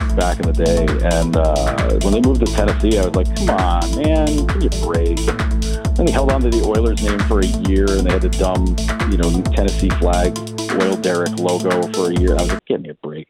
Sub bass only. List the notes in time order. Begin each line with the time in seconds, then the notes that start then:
0.10 A1
0.21 A1
0.55 A1
0.66 A1
0.77 A1
1.00 A1
1.11 A1
1.45 A1
1.56 A1
1.90 A1
2.01 A1
2.35 A1
2.46 A1
2.58 A1
2.80 A1
2.92 A1
3.25 A1
3.37 A1
3.70 A1
3.82 A1
4.16 A1
4.27 A1
4.38 A1
4.61 A1
4.72 A1
5.06 A1
5.17 A1
5.51 A1
5.62 A1
5.96 A1
6.07 A1
6.19 A1
6.41 A1
6.52 A1
6.86 A1
6.97 A1
7.31 A1
7.42 A1
7.76 A1
7.88 A1
7.99 A1
8.21 A1
8.33 A1
8.67 A1
8.78 A1
9.12 A1
9.23 A1
9.57 A1
9.68 A1
9.79 A1
10.02 A1
10.13 A1
12.27 A1
12.39 A1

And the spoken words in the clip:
back in the day. And uh, when they moved to Tennessee, I was like, "Come on, man, can you break?" And then they held on to the Oilers name for a year, and they had the dumb, you know, Tennessee flag oil derrick logo for a year. I was like, give me a break.